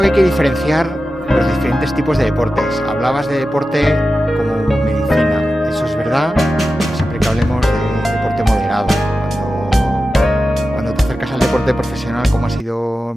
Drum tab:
HH |------------|------------|------------|x-x-x-x-x-x-|
SD |------------|------------|------ooo-o-|------o-----|
T2 |------------|------------|---------o--|------------|
FT |------------|------------|-----------o|------------|
BD |------------|------------|------------|o---o-----o-|

HH |x-x-x-x-x-x-|
SD |------o-----|
T2 |------------|
FT |------------|
BD |o---o-----o-|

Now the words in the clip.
que hay que diferenciar los diferentes tipos de deportes. Hablabas de deporte como medicina, eso es verdad, pero siempre que hablemos de deporte moderado. Cuando, cuando te acercas al deporte profesional, como ha sido